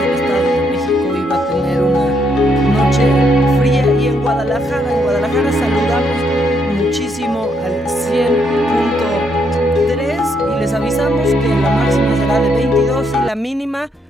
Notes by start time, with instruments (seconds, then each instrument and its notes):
Already playing: cello E2, string section C#4 G#4, french horn G#4, vibraphone C#5, marimba G#5
0.05 marimba B4
0.25 vibraphone B4
0.46 vibraphone B4, marimba G#5
0.68 vibraphone C#4
0.88 vibraphone D#4, marimba G#4
1.10 vibraphone E4
1.31 vibraphone C#5, marimba G#5
1.52 cello C#2, string section C#4 F#4, french horn F#4, marimba B4
1.73 vibraphone B4
1.94 vibraphone B4, marimba G#5
2.15 vibraphone C#4
2.36 vibraphone D#4, marimba G#4
2.79 vibraphone C#5, marimba G#5
3.00 marimba B4
3.21 vibraphone B4
3.42 vibraphone B4, marimba G#5
3.63 vibraphone C#4
3.84 vibraphone D#4, marimba G#4
4.26 vibraphone C#5, marimba G#5
4.47 cello E2, string section C#4 G#4, french horn G#4, marimba B4
4.68 vibraphone B4
4.90 vibraphone B4, marimba G#5
5.11 vibraphone C#4
5.32 vibraphone D#4, marimba G#4
5.74 vibraphone C#5, marimba G#5
5.95 marimba B4
6.16 vibraphone B4
6.38 vibraphone B4, marimba G#5
6.59 vibraphone C#4
6.80 vibraphone D#4, marimba G#4
7.22 vibraphone C#5, marimba G#5
7.43 cello E2, string section D4 G#4, french horn G#4, marimba B4, vibraphone C#5
7.64 french horn G#4
7.85 french horn G#4, vibraphone B4, marimba G#5
8.06 french horn G#4, vibraphone B4
8.27 vibraphone C#4, french horn G#4, marimba G#4
8.48 vibraphone D4, french horn G#4
8.69 vibraphone E4, french horn G#4, marimba G#5
8.91 french horn G#4, marimba B4, vibraphone C#5
9.12 french horn G#4
9.33 french horn G#4, vibraphone B4, marimba G#5
9.54 french horn G#4, vibraphone B4
9.75 vibraphone C#4, french horn G#4, marimba G#4
9.97 vibraphone D4, french horn G#4
10.18 vibraphone E4, marimba G#5
10.39 cello C#2, string section C#4 E4, french horn E4, marimba B4, vibraphone C#5
10.60 french horn E4
10.81 french horn E4, vibraphone B4, marimba G#5
11.02 french horn E4, vibraphone B4
11.23 vibraphone C#4, french horn E4, marimba G#4
11.44 vibraphone E4, french horn E4
11.65 french horn E4, vibraphone F#4, marimba G#5
11.86 french horn E4, marimba B4, vibraphone C#5
12.08 french horn E4
12.29 french horn E4, vibraphone B4, marimba G#5
12.50 french horn E4, vibraphone B4
12.71 vibraphone C#4, french horn E4, marimba G#4
12.92 french horn E4, vibraphone E4
13.13 vibraphone F#4, marimba G#5